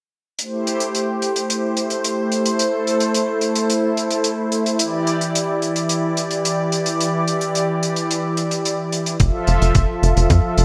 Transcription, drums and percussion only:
0, 0, Header, 1, 2, 480
1, 0, Start_track
1, 0, Key_signature, 0, "minor"
1, 0, Tempo, 550459
1, 343, Time_signature, 4, 2, 24, 8
1, 9281, End_track
2, 0, Start_track
2, 0, Title_t, "Drums"
2, 337, Note_on_c, 9, 42, 97
2, 424, Note_off_c, 9, 42, 0
2, 585, Note_on_c, 9, 42, 76
2, 672, Note_off_c, 9, 42, 0
2, 701, Note_on_c, 9, 42, 67
2, 788, Note_off_c, 9, 42, 0
2, 826, Note_on_c, 9, 42, 92
2, 913, Note_off_c, 9, 42, 0
2, 1065, Note_on_c, 9, 42, 72
2, 1152, Note_off_c, 9, 42, 0
2, 1185, Note_on_c, 9, 42, 83
2, 1272, Note_off_c, 9, 42, 0
2, 1307, Note_on_c, 9, 42, 108
2, 1395, Note_off_c, 9, 42, 0
2, 1541, Note_on_c, 9, 42, 86
2, 1628, Note_off_c, 9, 42, 0
2, 1659, Note_on_c, 9, 42, 75
2, 1746, Note_off_c, 9, 42, 0
2, 1782, Note_on_c, 9, 42, 101
2, 1869, Note_off_c, 9, 42, 0
2, 2021, Note_on_c, 9, 42, 73
2, 2108, Note_off_c, 9, 42, 0
2, 2141, Note_on_c, 9, 42, 80
2, 2228, Note_off_c, 9, 42, 0
2, 2261, Note_on_c, 9, 42, 98
2, 2348, Note_off_c, 9, 42, 0
2, 2505, Note_on_c, 9, 42, 71
2, 2592, Note_off_c, 9, 42, 0
2, 2619, Note_on_c, 9, 42, 71
2, 2706, Note_off_c, 9, 42, 0
2, 2742, Note_on_c, 9, 42, 94
2, 2829, Note_off_c, 9, 42, 0
2, 2976, Note_on_c, 9, 42, 75
2, 3063, Note_off_c, 9, 42, 0
2, 3100, Note_on_c, 9, 42, 82
2, 3187, Note_off_c, 9, 42, 0
2, 3224, Note_on_c, 9, 42, 97
2, 3311, Note_off_c, 9, 42, 0
2, 3465, Note_on_c, 9, 42, 79
2, 3552, Note_off_c, 9, 42, 0
2, 3580, Note_on_c, 9, 42, 79
2, 3667, Note_off_c, 9, 42, 0
2, 3697, Note_on_c, 9, 42, 98
2, 3785, Note_off_c, 9, 42, 0
2, 3940, Note_on_c, 9, 42, 67
2, 4027, Note_off_c, 9, 42, 0
2, 4065, Note_on_c, 9, 42, 78
2, 4152, Note_off_c, 9, 42, 0
2, 4179, Note_on_c, 9, 42, 108
2, 4266, Note_off_c, 9, 42, 0
2, 4421, Note_on_c, 9, 42, 75
2, 4508, Note_off_c, 9, 42, 0
2, 4545, Note_on_c, 9, 42, 69
2, 4632, Note_off_c, 9, 42, 0
2, 4668, Note_on_c, 9, 42, 107
2, 4755, Note_off_c, 9, 42, 0
2, 4902, Note_on_c, 9, 42, 70
2, 4989, Note_off_c, 9, 42, 0
2, 5022, Note_on_c, 9, 42, 78
2, 5109, Note_off_c, 9, 42, 0
2, 5139, Note_on_c, 9, 42, 107
2, 5226, Note_off_c, 9, 42, 0
2, 5381, Note_on_c, 9, 42, 83
2, 5468, Note_off_c, 9, 42, 0
2, 5499, Note_on_c, 9, 42, 72
2, 5586, Note_off_c, 9, 42, 0
2, 5626, Note_on_c, 9, 42, 103
2, 5713, Note_off_c, 9, 42, 0
2, 5861, Note_on_c, 9, 42, 78
2, 5949, Note_off_c, 9, 42, 0
2, 5981, Note_on_c, 9, 42, 79
2, 6069, Note_off_c, 9, 42, 0
2, 6109, Note_on_c, 9, 42, 91
2, 6196, Note_off_c, 9, 42, 0
2, 6344, Note_on_c, 9, 42, 77
2, 6432, Note_off_c, 9, 42, 0
2, 6462, Note_on_c, 9, 42, 64
2, 6549, Note_off_c, 9, 42, 0
2, 6584, Note_on_c, 9, 42, 86
2, 6672, Note_off_c, 9, 42, 0
2, 6826, Note_on_c, 9, 42, 67
2, 6913, Note_off_c, 9, 42, 0
2, 6944, Note_on_c, 9, 42, 71
2, 7031, Note_off_c, 9, 42, 0
2, 7069, Note_on_c, 9, 42, 91
2, 7156, Note_off_c, 9, 42, 0
2, 7300, Note_on_c, 9, 42, 78
2, 7387, Note_off_c, 9, 42, 0
2, 7422, Note_on_c, 9, 42, 76
2, 7509, Note_off_c, 9, 42, 0
2, 7546, Note_on_c, 9, 42, 84
2, 7633, Note_off_c, 9, 42, 0
2, 7783, Note_on_c, 9, 42, 78
2, 7870, Note_off_c, 9, 42, 0
2, 7903, Note_on_c, 9, 42, 70
2, 7990, Note_off_c, 9, 42, 0
2, 8020, Note_on_c, 9, 42, 84
2, 8023, Note_on_c, 9, 36, 114
2, 8107, Note_off_c, 9, 42, 0
2, 8110, Note_off_c, 9, 36, 0
2, 8260, Note_on_c, 9, 42, 72
2, 8347, Note_off_c, 9, 42, 0
2, 8386, Note_on_c, 9, 42, 61
2, 8473, Note_off_c, 9, 42, 0
2, 8500, Note_on_c, 9, 42, 85
2, 8503, Note_on_c, 9, 36, 119
2, 8587, Note_off_c, 9, 42, 0
2, 8590, Note_off_c, 9, 36, 0
2, 8748, Note_on_c, 9, 42, 69
2, 8835, Note_off_c, 9, 42, 0
2, 8866, Note_on_c, 9, 42, 77
2, 8953, Note_off_c, 9, 42, 0
2, 8980, Note_on_c, 9, 42, 84
2, 8983, Note_on_c, 9, 36, 111
2, 9068, Note_off_c, 9, 42, 0
2, 9070, Note_off_c, 9, 36, 0
2, 9222, Note_on_c, 9, 42, 84
2, 9281, Note_off_c, 9, 42, 0
2, 9281, End_track
0, 0, End_of_file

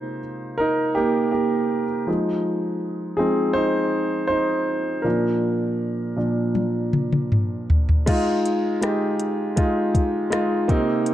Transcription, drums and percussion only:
0, 0, Header, 1, 2, 480
1, 0, Start_track
1, 0, Tempo, 742574
1, 1342, Time_signature, 4, 2, 24, 8
1, 3747, Tempo, 752823
1, 7153, End_track
2, 0, Start_track
2, 0, Title_t, "Drums"
2, 4227, Note_on_c, 9, 48, 46
2, 4291, Note_off_c, 9, 48, 0
2, 4471, Note_on_c, 9, 47, 51
2, 4535, Note_off_c, 9, 47, 0
2, 4594, Note_on_c, 9, 47, 51
2, 4658, Note_off_c, 9, 47, 0
2, 4717, Note_on_c, 9, 45, 66
2, 4781, Note_off_c, 9, 45, 0
2, 4959, Note_on_c, 9, 43, 75
2, 5023, Note_off_c, 9, 43, 0
2, 5080, Note_on_c, 9, 43, 65
2, 5144, Note_off_c, 9, 43, 0
2, 5199, Note_on_c, 9, 42, 79
2, 5199, Note_on_c, 9, 49, 75
2, 5200, Note_on_c, 9, 36, 85
2, 5263, Note_off_c, 9, 42, 0
2, 5263, Note_off_c, 9, 49, 0
2, 5264, Note_off_c, 9, 36, 0
2, 5442, Note_on_c, 9, 42, 56
2, 5506, Note_off_c, 9, 42, 0
2, 5678, Note_on_c, 9, 42, 65
2, 5684, Note_on_c, 9, 37, 83
2, 5742, Note_off_c, 9, 42, 0
2, 5748, Note_off_c, 9, 37, 0
2, 5914, Note_on_c, 9, 42, 51
2, 5978, Note_off_c, 9, 42, 0
2, 6154, Note_on_c, 9, 42, 80
2, 6156, Note_on_c, 9, 36, 77
2, 6218, Note_off_c, 9, 42, 0
2, 6219, Note_off_c, 9, 36, 0
2, 6393, Note_on_c, 9, 36, 66
2, 6394, Note_on_c, 9, 42, 54
2, 6457, Note_off_c, 9, 36, 0
2, 6458, Note_off_c, 9, 42, 0
2, 6632, Note_on_c, 9, 42, 64
2, 6636, Note_on_c, 9, 37, 89
2, 6696, Note_off_c, 9, 42, 0
2, 6700, Note_off_c, 9, 37, 0
2, 6868, Note_on_c, 9, 36, 81
2, 6868, Note_on_c, 9, 42, 42
2, 6932, Note_off_c, 9, 36, 0
2, 6932, Note_off_c, 9, 42, 0
2, 7105, Note_on_c, 9, 42, 73
2, 7153, Note_off_c, 9, 42, 0
2, 7153, End_track
0, 0, End_of_file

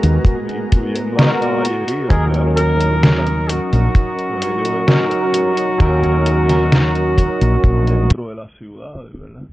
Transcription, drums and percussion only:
0, 0, Header, 1, 2, 480
1, 0, Start_track
1, 0, Tempo, 923077
1, 1095, Time_signature, 4, 2, 24, 8
1, 4227, End_track
2, 0, Start_track
2, 0, Title_t, "Drums"
2, 17, Note_on_c, 9, 42, 48
2, 69, Note_off_c, 9, 42, 0
2, 129, Note_on_c, 9, 36, 107
2, 136, Note_on_c, 9, 42, 48
2, 181, Note_off_c, 9, 36, 0
2, 188, Note_off_c, 9, 42, 0
2, 257, Note_on_c, 9, 42, 23
2, 309, Note_off_c, 9, 42, 0
2, 376, Note_on_c, 9, 42, 88
2, 378, Note_on_c, 9, 36, 106
2, 428, Note_off_c, 9, 42, 0
2, 430, Note_off_c, 9, 36, 0
2, 498, Note_on_c, 9, 42, 50
2, 550, Note_off_c, 9, 42, 0
2, 618, Note_on_c, 9, 38, 112
2, 618, Note_on_c, 9, 42, 52
2, 670, Note_off_c, 9, 38, 0
2, 670, Note_off_c, 9, 42, 0
2, 739, Note_on_c, 9, 42, 24
2, 791, Note_off_c, 9, 42, 0
2, 858, Note_on_c, 9, 42, 84
2, 910, Note_off_c, 9, 42, 0
2, 978, Note_on_c, 9, 42, 49
2, 1030, Note_off_c, 9, 42, 0
2, 1095, Note_on_c, 9, 36, 112
2, 1098, Note_on_c, 9, 42, 53
2, 1147, Note_off_c, 9, 36, 0
2, 1150, Note_off_c, 9, 42, 0
2, 1218, Note_on_c, 9, 42, 27
2, 1270, Note_off_c, 9, 42, 0
2, 1338, Note_on_c, 9, 42, 85
2, 1390, Note_off_c, 9, 42, 0
2, 1458, Note_on_c, 9, 42, 52
2, 1510, Note_off_c, 9, 42, 0
2, 1576, Note_on_c, 9, 38, 112
2, 1576, Note_on_c, 9, 42, 51
2, 1628, Note_off_c, 9, 38, 0
2, 1628, Note_off_c, 9, 42, 0
2, 1698, Note_on_c, 9, 42, 26
2, 1750, Note_off_c, 9, 42, 0
2, 1817, Note_on_c, 9, 42, 91
2, 1869, Note_off_c, 9, 42, 0
2, 1938, Note_on_c, 9, 42, 50
2, 1990, Note_off_c, 9, 42, 0
2, 2052, Note_on_c, 9, 36, 111
2, 2056, Note_on_c, 9, 42, 53
2, 2104, Note_off_c, 9, 36, 0
2, 2108, Note_off_c, 9, 42, 0
2, 2176, Note_on_c, 9, 42, 24
2, 2228, Note_off_c, 9, 42, 0
2, 2297, Note_on_c, 9, 42, 91
2, 2349, Note_off_c, 9, 42, 0
2, 2417, Note_on_c, 9, 42, 51
2, 2469, Note_off_c, 9, 42, 0
2, 2536, Note_on_c, 9, 38, 113
2, 2536, Note_on_c, 9, 42, 53
2, 2588, Note_off_c, 9, 38, 0
2, 2588, Note_off_c, 9, 42, 0
2, 2658, Note_on_c, 9, 42, 25
2, 2710, Note_off_c, 9, 42, 0
2, 2777, Note_on_c, 9, 42, 89
2, 2829, Note_off_c, 9, 42, 0
2, 2898, Note_on_c, 9, 42, 50
2, 2950, Note_off_c, 9, 42, 0
2, 3016, Note_on_c, 9, 36, 106
2, 3017, Note_on_c, 9, 42, 54
2, 3068, Note_off_c, 9, 36, 0
2, 3069, Note_off_c, 9, 42, 0
2, 3138, Note_on_c, 9, 42, 27
2, 3190, Note_off_c, 9, 42, 0
2, 3256, Note_on_c, 9, 42, 92
2, 3308, Note_off_c, 9, 42, 0
2, 3377, Note_on_c, 9, 38, 35
2, 3377, Note_on_c, 9, 42, 52
2, 3429, Note_off_c, 9, 38, 0
2, 3429, Note_off_c, 9, 42, 0
2, 3496, Note_on_c, 9, 38, 114
2, 3496, Note_on_c, 9, 42, 53
2, 3548, Note_off_c, 9, 38, 0
2, 3548, Note_off_c, 9, 42, 0
2, 3616, Note_on_c, 9, 42, 26
2, 3668, Note_off_c, 9, 42, 0
2, 3732, Note_on_c, 9, 36, 61
2, 3735, Note_on_c, 9, 42, 89
2, 3784, Note_off_c, 9, 36, 0
2, 3787, Note_off_c, 9, 42, 0
2, 3856, Note_on_c, 9, 42, 50
2, 3908, Note_off_c, 9, 42, 0
2, 3972, Note_on_c, 9, 36, 114
2, 3975, Note_on_c, 9, 42, 52
2, 4024, Note_off_c, 9, 36, 0
2, 4027, Note_off_c, 9, 42, 0
2, 4095, Note_on_c, 9, 42, 26
2, 4147, Note_off_c, 9, 42, 0
2, 4227, End_track
0, 0, End_of_file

